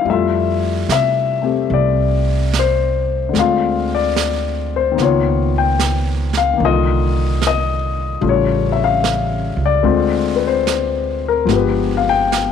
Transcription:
0.01 grand piano G3 E4
0.05 upright bass F2, grand piano A3, brush sweep
0.10 grand piano F4 E5
0.88 upright bass C3, grand piano E5, snare, hi-hat pedal
1.41 grand piano A3 C4 G4
1.70 upright bass C2, grand piano D5, brush sweep
2.53 snare, hi-hat pedal
2.59 grand piano C5
3.29 grand piano D3
3.33 upright bass D2, grand piano G#3 C4, brush sweep, snare
3.39 grand piano F4 F5
3.95 grand piano D5
4.16 snare, hi-hat pedal
4.76 grand piano C5
4.92 grand piano D#3 A#3
4.98 upright bass C#2, grand piano B3 F4, brush sweep, snare
5.03 grand piano C#5
5.58 grand piano G5
5.79 snare, hi-hat pedal
6.33 snare
6.37 grand piano F5
6.53 grand piano D#3 A#3
6.60 upright bass C2, grand piano D3, brush sweep
6.65 grand piano F4 D#5
7.42 snare, hi-hat pedal
7.47 grand piano D#5
8.21 upright bass A1, grand piano C#3 G3 A3 F4, brush sweep
8.29 grand piano C#5
8.72 grand piano E5
8.84 grand piano F5
9.04 snare, hi-hat pedal
9.57 upright bass C#2
9.66 grand piano D5
9.83 upright bass D2, grand piano D3 G#3 C4 F4, brush sweep
10.36 grand piano B4
10.47 grand piano C5
10.67 snare, hi-hat pedal
11.28 grand piano A#4
11.45 upright bass G1, grand piano F3 G#3 B3, brush sweep, snare
11.50 grand piano G4
11.56 grand piano B4
11.97 grand piano F5
12.09 grand piano G5
12.32 snare, hi-hat pedal

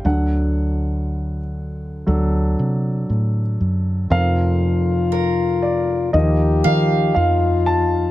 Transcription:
0.05 fretless electric bass D2, grand piano D2 D3 F#3 D4 A4 F#5
2.07 fretless electric bass D2, grand piano F#3 D4 A4
2.59 fretless electric bass C3
3.10 fretless electric bass A2
3.61 fretless electric bass F#2
4.10 grand piano F1 F2 F3 C4 A#4 F5, fretless electric bass F2, french horn F4
5.12 steel-string acoustic guitar A#4
5.62 grand piano D5
6.13 fretless electric bass D#2, grand piano D#2 F3 D#4 A#4 D#5, french horn G4
6.64 fretless electric bass D#3, grand piano F3 D#4 A#4, steel-string acoustic guitar F5
7.15 fretless electric bass F2, french horn F4, grand piano F5
7.66 grand piano A5

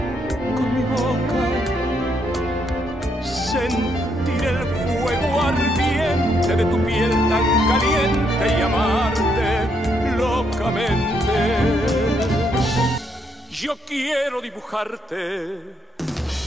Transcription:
Already playing: double bass section A#1, cello section F4, violin section A#4
0.02 viola section C4 G4, violin section C5 A#5
0.14 viola section A#3 D#4, cello section D#4, violin section A#4 G5
0.25 viola section C4 G4, violin section C5 A#5
0.37 double bass section A1, viola section A3 F4, cello section C4, violin section A4 C5 F5
0.49 viola section C4 A4, violin section C5 A5
0.59 viola section A3 F4, violin section A4 F5
0.70 viola section C4 A4, violin section C5 A5
0.82 viola section A3 D#4, violin section A4 D#5 F5
0.94 viola section C4 F4, violin section C5 D#5
1.05 viola section A3 D#4, violin section A4 F5
1.16 viola section C4 F4, violin section C5 D#5
1.28 double bass section D2, viola section A3 D4, cello section F4, violin section D5 F5
1.51 viola section A#3, cello section G4
1.75 double bass section C2, viola section C4 G4, cello section F4, violin section C5 G5
2.00 cello section E4
2.23 double bass section F2, viola section C4 A4, cello section F4, violin section C5 F5
2.73 violin section C5
2.86 violin section D5
2.98 violin section D#5
3.23 double bass section F2, viola section C3 A4, violin section F5
3.34 viola section F3, violin section G5
3.46 viola section A3, violin section A5
3.59 viola section C4
3.71 viola section A3, cello section C4, violin section G5
3.83 viola section F3
3.94 viola section C3, violin section F5
4.06 viola section F3
4.17 viola section D3 A#4, cello section D4, violin section D5
4.28 viola section F3
4.40 viola section A#3
4.51 viola section F3
4.62 viola section D3, violin section D5
4.74 viola section F3, violin section E5
4.85 viola section A#3, violin section F5
4.97 viola section F3
5.09 double bass section E2, viola section E3 G4, cello section E4, violin section G5
5.20 viola section G3, violin section A5
5.32 viola section A#3, violin section A#5
5.43 viola section C4
5.54 viola section A#3, cello section C4, violin section A5
5.65 viola section G3
5.78 viola section E3, violin section G5
5.89 viola section G3
5.99 double bass section F2, viola section C3 F4, violin section F5
6.11 viola section F3
6.24 viola section A3
6.35 viola section F3
6.46 viola section C3, cello section A4
6.58 viola section F3
6.69 viola section A3
6.81 viola section F3
6.92 double bass section D2, viola section A3 F4, cello section F4, violin section A5
7.37 double bass section C2, viola section D4, violin section A#5
7.60 violin section C6
7.81 double bass section A#1, viola section G3 D4, cello section G4, violin section D6
8.04 violin section G5
8.27 viola section A#3, cello section A#4, violin section D5
8.39 violin section E5
8.50 violin section F5
8.72 double bass section C2, viola section A3, cello section A4, violin section G5
8.84 violin section A5
8.95 violin section A#5
9.20 double bass section C2, viola section G3 E4, cello section G4, violin section A5
9.43 violin section G5
9.68 double bass section F2, viola section A3 F4, cello section A4, violin section F5
10.17 violin section C4 C5
10.30 violin section D4 D5
10.40 violin section D#4 D#5
10.65 double bass section F1, cello section F2, viola section A3 F4, violin section F4 F5
10.77 violin section G4 G5
10.88 double bass section F1, cello section F2, viola section A3 F4, violin section A4 A5
11.11 double bass section F1, cello section F2, viola section A3 F4, violin section G4 G5
11.35 double bass section F1, cello section F2, viola section A3 F4, violin section F4 F5
11.58 double bass section F1, cello section F2, viola section A#3 D4, violin section D4 D5
11.82 double bass section F1, cello section F2, viola section A#3 D4, violin section C4 C5
12.05 double bass section F1, cello section F2, viola section A#3 D4, violin section D4 D5
12.18 violin section E4 E5
12.28 double bass section F1, cello section F2, viola section A#3 D4, violin section F4 F5
12.52 double bass section E1, cello section E2, viola section G3 C4, violin section G4 G5
12.64 violin section A4 A5
12.75 double bass section E1, cello section E2, viola section G3 C4, violin section A#4 A#5

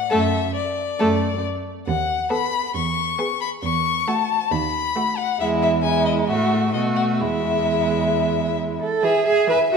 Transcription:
Already playing: violin F#5
0.10 cello F#2, viola A3, violin A4 E5
0.56 violin D5
0.99 cello F#2, viola A3, violin A4
1.87 cello D#2, violin F#5
2.30 viola B3, violin A4 B5
2.75 cello E2, violin C#6
3.19 viola B3, violin G#4
3.41 violin B5
3.63 cello E2, violin C#6
4.08 viola A3, violin F#4 A5
4.51 cello D#2, violin B5
4.96 viola A3, violin F#4
5.18 violin F#5
5.40 cello E2, viola G#3, violin E4 E5
5.62 violin E5
5.83 viola G#3, violin E4 G#5
6.05 violin D#5
6.27 cello A2, viola A3, violin F#4 E5
6.73 cello B2, viola A3, violin F#4 D#5
6.96 violin F#5
7.19 cello E2, viola G#3, violin E4 E5
8.82 cello A4
9.03 viola E3, cello G#4, violin E5 G#5
9.26 cello G#4, violin E5 G#5
9.47 viola E3, cello B4, violin E5 G#5
9.70 cello F#4, violin E5 G#5

